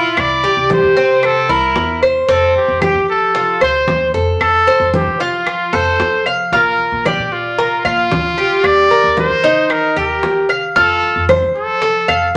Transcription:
0.00 0.15 A#2 medium
0.00 0.42 E4 medium
0.00 0.21 F4 medium
0.17 0.43 C2 medium
0.17 0.71 D5 loud
0.17 high bongo medium
0.17 high conga soft
0.17 claves medium
0.44 0.95 G4 medium
0.44 high conga soft
0.57 0.82 C2 medium
0.70 1.27 C5 medium
0.70 high bongo medium
0.70 high conga medium
0.83 1.46 C3 medium
0.97 1.48 C4 medium
0.97 high conga soft
1.23 1.52 A4 medium
1.23 high bongo medium
1.23 high conga soft
1.23 claves medium
1.49 1.75 C2 medium
1.49 2.01 E4 medium
1.49 2.03 A#4 medium
1.49 high conga soft
1.76 2.26 E2 medium
1.76 high bongo medium
1.76 low bongo medium
1.76 high conga soft
2.03 2.28 C5 medium
2.03 claves medium
2.28 2.54 F2 medium
2.28 2.80 C4 medium
2.28 2.54 A4 medium
2.28 high bongo medium
2.28 high conga soft
2.56 2.81 G4 medium
2.56 high conga soft
2.68 2.94 F2 medium
2.82 3.33 G4 medium
2.82 3.07 G4 medium
2.82 high bongo medium
2.82 high conga medium
2.82 claves medium
2.95 3.58 F3 medium
3.08 3.58 A4 medium
3.08 high bongo soft
3.35 3.60 F4 medium
3.35 high bongo medium
3.35 high conga soft
3.61 3.85 D2 medium
3.61 4.13 C5 medium
3.61 4.11 C5 medium
3.61 high bongo soft
3.61 high conga soft
3.61 claves medium
3.87 4.11 D#2 medium
3.87 high bongo medium
3.87 low bongo medium
3.87 high conga medium
4.14 4.38 F2 medium
4.14 4.65 A4 medium
4.14 high bongo soft
4.40 4.66 F2 medium
4.40 4.90 A4 loud
4.40 high bongo medium
4.40 high conga soft
4.40 claves medium
4.67 5.18 C5 medium
4.67 high conga soft
4.80 5.05 F2 medium
4.94 5.23 G4 medium
4.94 high bongo medium
4.94 high conga medium
5.06 5.69 F3 medium
5.20 5.71 F4 medium
5.20 5.76 F4 medium
5.20 high conga soft
5.46 high bongo medium
5.46 high conga soft
5.46 claves medium
5.73 5.98 F2 medium
5.73 6.24 A4 medium
5.73 6.27 C5 medium
5.73 high conga soft
6.00 6.50 F3 medium
6.00 high bongo medium
6.00 low bongo medium
6.00 high conga soft
6.26 6.52 F5 medium
6.26 claves medium
6.52 6.77 A#1 medium
6.52 7.04 F4 medium
6.52 7.02 A#4 medium
6.52 high bongo medium
6.52 high conga soft
6.79 high conga soft
6.92 7.17 A#1 medium
7.05 7.34 G4 medium
7.05 7.57 D5 medium
7.05 high bongo medium
7.05 high conga medium
7.05 claves medium
7.19 7.81 A#2 medium
7.32 7.85 F4 medium
7.32 high bongo soft
7.58 7.84 A#4 medium
7.58 high bongo medium
7.58 high conga soft
7.85 8.10 A#1 medium
7.85 8.67 F4 medium
7.85 8.36 F5 medium
7.85 high bongo soft
7.85 high conga soft
7.85 claves medium
8.11 8.61 D2 medium
8.11 high bongo medium
8.11 low bongo medium
8.11 high conga medium
8.38 8.89 G4 medium
8.38 high bongo soft
8.64 8.89 D#2 medium
8.64 9.18 D5 loud
8.64 high bongo medium
8.64 high conga soft
8.64 claves medium
8.91 9.42 A#4 medium
8.91 high conga soft
9.04 9.29 D#2 medium
9.17 9.73 C5 medium
9.17 high bongo medium
9.17 high conga medium
9.30 9.93 D#3 medium
9.44 9.95 D#4 medium
9.44 high conga soft
9.70 9.97 A#4 medium
9.70 high bongo medium
9.70 high conga soft
9.70 claves medium
9.96 10.22 D#2 medium
9.96 10.48 G4 medium
9.96 10.47 A#4 medium
9.96 high conga soft
10.23 10.74 D#3 medium
10.23 high bongo medium
10.23 low bongo medium
10.23 high conga soft
10.49 10.75 F5 medium
10.49 claves medium
10.76 11.01 F2 medium
10.76 11.27 F4 medium
10.76 11.26 A4 loud
10.76 high bongo medium
10.76 high conga soft
11.03 high conga soft
11.16 11.41 F2 medium
11.29 11.81 C5 medium
11.29 high bongo medium
11.29 high conga medium
11.29 claves medium
11.42 12.05 F3 medium
11.56 12.32 A4 medium
11.56 high bongo soft
11.82 12.08 A4 medium
11.82 high bongo medium
11.82 high conga soft
12.08 12.34 F2 medium
12.08 12.36 F5 medium
12.08 high bongo soft
12.08 high conga soft
12.08 claves medium

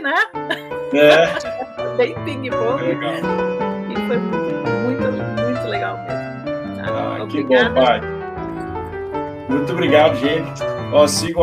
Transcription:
0.34 1.38 D3 medium
0.34 1.74 D4 soft
0.34 0.65 A4 medium
0.71 1.07 B4 medium
1.09 1.26 C#5 medium
1.25 1.43 D5 medium
1.45 1.74 E5 medium
1.77 2.03 B2 medium
1.77 2.40 D5 medium
2.16 2.41 A2 medium
2.49 2.67 B2 medium
2.49 3.92 D4 soft
2.49 3.14 C#5 medium
2.70 2.87 C#3 medium
2.87 3.05 D3 medium
3.04 3.22 E3 medium
3.22 3.49 F#3 medium
3.22 3.31 B4 loud
3.29 3.37 A4 medium
3.38 3.61 B4 medium
3.59 3.86 G3 medium
3.59 3.91 A4 medium
3.95 4.12 G#3 medium
3.95 4.26 G#4 medium
4.14 4.31 F#3 medium
4.31 4.48 E3 medium
4.31 4.62 B4 medium
4.48 4.65 D3 medium
4.64 4.90 A#2 medium
4.64 6.79 D4 soft
4.64 5.01 A#4 loud
4.99 5.17 G#2 medium
4.99 5.37 C5 medium
5.19 5.85 A#2 medium
5.37 5.55 D5 medium
5.55 5.74 E5 medium
5.74 6.10 F5 medium
6.08 6.35 C3 medium
6.08 6.41 E5 medium
6.44 6.63 D3 medium
6.44 6.79 D5 medium
6.64 6.83 G2 soft
6.86 7.40 A2 soft
6.86 7.48 A3 soft
6.86 7.47 E4 soft
6.86 7.52 C#5 medium
7.61 8.15 E2 soft
7.61 7.82 B4 medium
7.83 8.01 A4 medium
8.02 8.20 G4 medium
8.21 8.39 F#4 medium
8.36 8.90 A1 soft
8.36 8.57 E4 medium
8.56 8.76 F#4 medium
8.75 8.95 A4 medium
8.92 9.13 G4 medium
9.12 9.41 D3 medium
9.12 10.57 D4 soft
9.12 9.46 A4 medium
9.49 9.68 C#3 medium
9.49 9.83 B4 medium
9.69 9.87 B2 medium
9.87 10.14 A2 medium
9.87 10.07 C#5 medium
10.07 10.25 D5 medium
10.23 10.50 C#3 medium
10.23 10.61 E5 medium
10.59 10.78 B2 medium
10.59 11.24 D5 medium
10.78 10.97 A2 medium
10.97 11.16 G2 medium
11.16 11.28 A2 medium

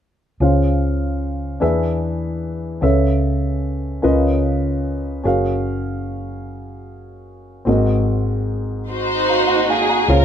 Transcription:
0.40 1.57 C#2 medium
0.40 1.58 C#3 soft
0.40 1.61 C#4 soft
0.40 1.62 F4 soft
0.40 1.60 G#4 soft
0.40 1.62 C5 soft
0.40 1.62 F5 medium
1.60 2.79 E2 medium
1.60 2.78 E3 medium
1.60 2.82 D4 medium
1.60 2.82 E4 soft
1.60 2.81 G#4 medium
1.60 2.82 B4 soft
1.60 2.81 E5 medium
2.81 3.99 C#2 medium
2.81 3.99 C#3 soft
2.81 4.01 C#4 soft
2.81 4.03 G#4 soft
2.81 4.03 A4 soft
2.81 4.02 B4 soft
2.81 4.04 E5 medium
4.02 5.21 C#2 medium
4.02 5.20 C#3 medium
4.02 5.22 C#4 medium
4.02 5.24 F4 soft
4.02 5.24 A#4 soft
4.02 5.25 B4 medium
4.02 5.25 D#5 medium
5.24 7.63 F#1 medium
5.24 7.62 C#4 medium
5.24 7.63 F#4 soft
5.24 7.63 G#4 soft
5.24 7.64 A#4 soft
5.24 7.64 F5 medium
7.65 10.05 G#1 medium
7.65 8.84 G#2 soft
7.65 10.05 C4 soft
7.65 10.05 F#4 soft
7.65 10.06 G#4 soft
7.65 10.06 A#4 soft
7.65 9.26 D#5 medium
8.90 10.06 D#4 soft
8.90 10.07 F#4 medium
8.90 9.66 C5 medium
9.29 9.48 F5 soft
9.29 9.66 A#5 soft
9.47 9.67 D#5 soft
9.47 9.67 F#5 soft
9.69 10.07 G#4 medium
9.69 9.89 F5 soft
9.69 9.89 G#5 soft
9.89 10.25 F#5 soft
9.89 10.25 A#5 soft
10.08 10.25 C#2 medium
10.08 10.25 C#3 soft
10.08 10.25 C#4 soft
10.08 10.25 F4 soft
10.08 10.25 F4 medium
10.08 10.25 G#4 soft
10.08 10.25 A#4 medium
10.08 10.25 C5 soft
10.08 10.25 F5 soft

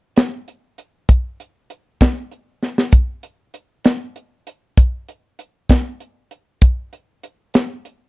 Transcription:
0.16 snare loud
0.16 closed hi-hat medium
0.48 closed hi-hat soft
0.78 closed hi-hat medium
1.09 kick loud
1.09 closed hi-hat medium
1.40 closed hi-hat medium
1.70 closed hi-hat medium
2.01 kick medium
2.01 snare loud
2.01 closed hi-hat medium
2.31 closed hi-hat soft
2.63 snare soft
2.78 snare medium
2.92 kick loud
2.92 closed hi-hat medium
3.23 closed hi-hat medium
3.54 closed hi-hat medium
3.84 snare medium
3.84 closed hi-hat medium
4.16 closed hi-hat medium
4.47 closed hi-hat medium
4.77 kick loud
4.77 closed hi-hat medium
5.09 closed hi-hat medium
5.39 closed hi-hat medium
5.69 kick medium
5.69 snare medium
5.69 closed hi-hat medium
6.00 closed hi-hat soft
6.31 closed hi-hat medium
6.61 kick loud
6.61 closed hi-hat medium
6.93 closed hi-hat medium
7.23 closed hi-hat medium
7.54 snare medium
7.54 closed hi-hat medium
7.85 closed hi-hat medium

